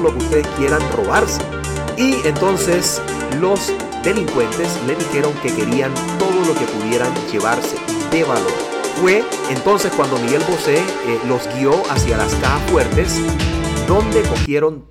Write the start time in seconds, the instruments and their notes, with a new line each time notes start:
Already playing: analog synth pad D2 D3 F3 E5, supersaw synth E4 F4 A4 D5, riser
0.08 synth arpeggio sound F4, closed hi-hat
0.20 synth arpeggio sound E4, open hi-hat
0.32 synth arpeggio sound D4, closed hi-hat
0.44 analog synth pad A#3 G4, supersaw synth D4 G4 A#4 D5, synth arpeggio sound D5, kick, closed hi-hat
0.56 synth arpeggio sound A#4, closed hi-hat
0.68 synth arpeggio sound G4, open hi-hat
0.80 synth arpeggio sound D4, supersaw synth D4 G4 A#4 C5, closed hi-hat
0.92 synth arpeggio sound D5, kick, closed hi-hat
1.04 synth arpeggio sound A#4, closed hi-hat
1.16 synth arpeggio sound G4, open hi-hat
1.28 synth arpeggio sound D4, closed hi-hat
1.40 synth arpeggio sound D5, kick, closed hi-hat
1.52 synth arpeggio sound A#4
1.64 synth arpeggio sound G4, open hi-hat
1.76 synth arpeggio sound D4, closed hi-hat
1.88 synth arpeggio sound D5, kick, closed hi-hat
2.00 synth arpeggio sound A#4
2.12 synth arpeggio sound G4, open hi-hat
2.24 synth arpeggio sound D4, closed hi-hat
2.36 supersaw synth D4 G4 A#4 E5, analog synth pad F4, synth arpeggio sound D5, kick, closed hi-hat
2.48 synth arpeggio sound A#4, closed hi-hat
2.60 synth arpeggio sound G4, open hi-hat
2.72 synth arpeggio sound D4, supersaw synth D4 G4 A#4 D5, closed hi-hat
2.84 synth arpeggio sound D5, kick, closed hi-hat
2.96 synth arpeggio sound A#4, closed hi-hat
3.08 synth arpeggio sound G4, open hi-hat
3.20 synth arpeggio sound D4, closed hi-hat
3.32 synth arpeggio sound D5, kick, closed hi-hat
3.44 synth arpeggio sound A#4
3.56 synth arpeggio sound A#5, open hi-hat
3.68 synth arpeggio sound G4, closed hi-hat
3.80 synth arpeggio sound D4, kick, closed hi-hat
3.92 synth arpeggio sound G5, closed hi-hat
4.04 synth arpeggio sound A#4, open hi-hat
4.16 synth arpeggio sound A#4, closed hi-hat
4.28 analog synth pad F3 E5, supersaw synth E4 F4 A4 D5, synth arpeggio sound A4, kick, snare, closed hi-hat, cabasa
4.40 synth arpeggio sound F4, closed hi-hat
4.52 synth arpeggio sound E4, open hi-hat, cabasa
4.64 synth arpeggio sound D4, supersaw synth E4 F4 A4 C5, closed hi-hat, cabasa
4.76 synth arpeggio sound A4, kick, snare, closed hi-hat, cabasa
4.88 synth arpeggio sound F4, closed hi-hat
5.00 synth arpeggio sound E4, open hi-hat, cabasa
5.12 synth arpeggio sound D4, closed hi-hat, cabasa
5.24 synth arpeggio sound A4, kick, snare, closed hi-hat, cabasa
5.36 synth arpeggio sound F4
5.48 synth arpeggio sound E4, open hi-hat, cabasa
5.60 synth arpeggio sound D4, closed hi-hat, cabasa
5.72 synth arpeggio sound A4, kick, snare, closed hi-hat, cabasa
5.84 synth arpeggio sound F4
5.96 synth arpeggio sound E4, open hi-hat, cabasa
6.08 synth arpeggio sound D4, closed hi-hat, cabasa
6.20 supersaw synth E4 F4 A4 E5, synth arpeggio sound A4, kick, snare, closed hi-hat, cabasa
6.32 synth arpeggio sound F4, closed hi-hat
6.44 synth arpeggio sound E4, open hi-hat, cabasa
6.56 synth arpeggio sound D4, supersaw synth E4 F4 A4 D5, closed hi-hat, cabasa
6.68 synth arpeggio sound A4, kick, snare, closed hi-hat, cabasa
6.80 synth arpeggio sound F4, closed hi-hat
6.92 synth arpeggio sound E4, open hi-hat, cabasa
7.04 synth arpeggio sound D4, closed hi-hat, cabasa
7.16 synth arpeggio sound A4, kick, snare, closed hi-hat, cabasa
7.28 synth arpeggio sound F4
7.40 synth arpeggio sound E4, open hi-hat, cabasa
7.52 synth arpeggio sound D4, closed hi-hat, cabasa
7.64 synth arpeggio sound A4, kick, snare, closed hi-hat, cabasa
7.76 synth arpeggio sound F4, closed hi-hat
7.88 synth arpeggio sound E4, open hi-hat, cabasa
8.00 synth arpeggio sound D4, closed hi-hat, cabasa
8.12 analog synth pad D2 D3 A#3 G4, supersaw synth D4 G4 A#4 D5, synth arpeggio sound D5, kick, snare, closed hi-hat, cabasa
8.24 synth arpeggio sound A#4, closed hi-hat
8.36 synth arpeggio sound G4, snare, open hi-hat, cabasa
8.48 synth arpeggio sound D4, supersaw synth D4 G4 A#4 C5, closed hi-hat, cabasa
8.60 synth arpeggio sound D5, kick, snare, closed hi-hat, cabasa
8.72 synth arpeggio sound A#4, closed hi-hat
8.84 synth arpeggio sound G4, snare, open hi-hat, cabasa
8.96 synth arpeggio sound D4, closed hi-hat, cabasa
9.08 synth arpeggio sound D5, kick, snare, closed hi-hat, cabasa
9.20 synth arpeggio sound A#4
9.32 synth arpeggio sound G4, snare, open hi-hat, cabasa
9.44 synth arpeggio sound D4, closed hi-hat, cabasa
9.56 synth arpeggio sound D5, kick, snare, closed hi-hat, cabasa
9.68 synth arpeggio sound A#4
9.80 synth arpeggio sound G4, snare, open hi-hat, cabasa
9.92 synth arpeggio sound D4, closed hi-hat, cabasa
10.04 supersaw synth D4 G4 A#4 E5, synth arpeggio sound D5, kick, snare, closed hi-hat, cabasa
10.16 synth arpeggio sound A#4, snare, closed hi-hat
10.28 synth arpeggio sound G4, snare, open hi-hat, cabasa
10.40 supersaw synth D4 G4 A#4 D5, synth arpeggio sound D4, snare, closed hi-hat, cabasa
10.52 synth arpeggio sound D5, kick, snare, closed hi-hat, cabasa
10.64 synth arpeggio sound A#4, snare, closed hi-hat
10.76 synth arpeggio sound G4, snare, open hi-hat, cabasa
10.88 synth arpeggio sound D4, snare, closed hi-hat, cabasa
11.00 swell
11.72 snare
11.84 snare
11.96 analog synth bass D2, grand piano A3 A4, supersaw synth D4 E4 F4 A4, violin section A4, synth arpeggio sound A4, analog synth pad A4 E5 D6, kick, closed hi-hat, crash, impact, cabasa
12.08 synth arpeggio sound F4, finger snap, closed hi-hat, cabasa
12.20 synth arpeggio sound E4, open hi-hat
12.32 analog synth bass D2, synth arpeggio sound D4, supersaw synth D4 E4 G4 A4, closed hi-hat, cabasa
12.44 grand piano G3 G4, violin section G4, synth arpeggio sound A4, kick, clap, closed hi-hat, cabasa
12.56 synth arpeggio sound F4, closed hi-hat, cabasa
12.68 analog synth bass D2, synth arpeggio sound E4, finger snap, open hi-hat
12.80 synth arpeggio sound D4, closed hi-hat, cabasa
12.92 analog synth bass A1, grand piano E3 E4, violin section E4, synth arpeggio sound A4, kick, closed hi-hat, cabasa
13.04 synth arpeggio sound F4, cabasa
13.16 synth arpeggio sound E4, open hi-hat
13.28 analog synth bass D2, synth arpeggio sound D4, closed hi-hat, cabasa
13.40 grand piano E3 E4, violin section E4, synth arpeggio sound A4, kick, clap, closed hi-hat, cabasa
13.52 analog synth bass D2, synth arpeggio sound F4, cabasa
13.64 synth arpeggio sound E4, open hi-hat
13.76 synth arpeggio sound D4, closed hi-hat, cabasa
13.88 analog synth bass D2, grand piano E3 E4, supersaw synth D4 E4 A4 C5, violin section E4, synth arpeggio sound A4, kick, closed hi-hat, cabasa
14.00 synth arpeggio sound F4, finger snap, closed hi-hat, cabasa
14.12 synth arpeggio sound E4, open hi-hat
14.24 analog synth bass D2, synth arpeggio sound D4, supersaw synth D4 E4 A4, closed hi-hat, cabasa
14.36 synth arpeggio sound A4, kick, clap, closed hi-hat, cabasa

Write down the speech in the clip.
lo que ustedes quieran robarse. Y entonces los delincuentes le dijeron que querían todo lo que pudieran llevarse de valor. Fue entonces cuando Miguel Bosé eh, los guió hacia las cajas fuertes, donde cogieron